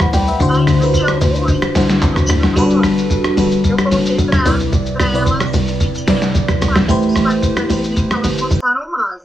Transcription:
Already playing: A1 A3 E4 G4 B4 C5
0.00 F#5 B5, cross-stick, mid tom, shaker
0.13 C2 D5 G5, open hi-hat, shaker
0.27 B4 E5, shaker
0.40 D2 D3 D4 E4 F#4 C5, kick, shaker
0.54 shaker
0.67 D2, cross-stick, open hi-hat, shaker
0.81 D3 D4 E4 F4 B4, shaker
0.89 F#4
0.94 kick, shaker
1.08 cross-stick, shaker
1.21 D2, open hi-hat, shaker
1.35 shaker
1.48 kick, shaker
1.62 cross-stick, shaker
1.75 C2 D3 D4 E4 F#4 C5, snare, open hi-hat, shaker
1.89 snare, shaker
2.02 C2, kick, clap, shaker
2.16 cross-stick, mid tom, shaker
2.29 D2, cross-stick, open hi-hat, shaker
2.43 B1, cross-stick, snare, shaker
2.56 G1 G3 D4 F#4 A4 B4, kick, shaker
2.70 shaker
2.83 G1, cross-stick, open hi-hat, shaker
2.98 shaker
3.10 kick, shaker
3.24 cross-stick, shaker
3.37 G1 G3 D4 F#4 A4 B4, open hi-hat, shaker
3.51 shaker
3.64 kick, shaker
3.78 cross-stick, shaker
3.91 F#1, open hi-hat, shaker
4.06 shaker
4.18 G1, kick, shaker
4.32 cross-stick, mid tom, shaker
4.45 C2 C3 C4 E4 B4 D5, open hi-hat, shaker
4.60 shaker
4.73 C2, kick, shaker
4.86 shaker
5.00 C2, cross-stick, open hi-hat, shaker
5.13 C3 C4 E4 B4 D5, shaker
5.26 kick, shaker
5.40 cross-stick, shaker
5.53 C2, open hi-hat, shaker
5.68 shaker
5.80 kick, shaker
5.95 shaker
6.07 B1 C3 C4 E4 B4 D5, snare, open hi-hat, shaker
6.22 snare, shaker
6.35 B1, kick, shaker
6.48 cross-stick, mid tom, shaker
6.62 C2, cross-stick, open hi-hat, shaker
6.76 A1, cross-stick, snare, shaker
6.88 A1 A3 E4 G4 B4 C5, kick, shaker
7.02 shaker
7.16 A1, cross-stick, open hi-hat, shaker
7.30 shaker
7.42 kick, shaker
7.57 cross-stick, shaker
7.69 A1 A3 E4 G4 B4 C5, open hi-hat, shaker
7.84 shaker
7.96 kick, shaker
8.11 cross-stick, shaker
8.24 G1, open hi-hat, shaker
8.38 shaker
8.51 A1, kick, shaker

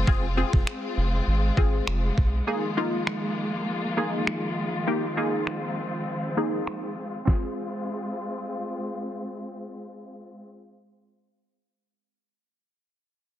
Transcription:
Already playing: G#3 C4 F4
0.07 F1 C4 F4 G#4, kick
0.37 C4 F4 G#4
0.53 F1, kick
0.67 finger snap
0.97 F1
1.27 G#1
1.57 G#1 C4 F4 G#4, kick
1.87 F1, finger snap
2.18 B1, kick
2.47 D#3 F3 A#3 D#4 F4 G#4
2.77 A#3 D#4 F4
3.07 finger snap
3.97 A#3 D#4 G#4
4.27 finger snap
4.87 A#3 C4 D#4 G4
5.17 A#3 D#4 G#4
5.47 finger snap
6.37 A#3 D#4 G#4
6.67 finger snap
7.25 G#3 C4 F4 G#4, kick, snare

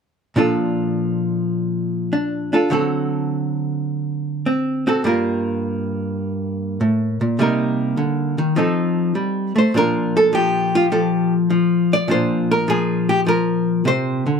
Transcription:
0.36 A#2 F3 D4 F4 A4
2.13 D4
2.53 D4 F4 A4
2.70 D3 F#3 C4 F#4 A4
4.46 C4
4.87 C4 F#4 A4
5.04 G2 G3 A#3 F4 A#4
6.81 A2
7.21 A#2
7.39 C3 G3 A#3 D#4 A#4
7.97 D3
8.38 D#3
8.56 F3 C4 D#4 A4
9.15 G3
9.56 A3 C5
9.74 A#2 F3 D4 F4 A#4
10.17 A4
10.33 F3 G4
10.75 F4
10.92 F3 A4
11.50 F3
11.93 D5
12.08 A#2 F3 D4 F4 C5
12.51 A#4
12.68 F3 G#4
13.09 G4
13.27 F3 A#4
13.85 C3 C5
14.26 D3

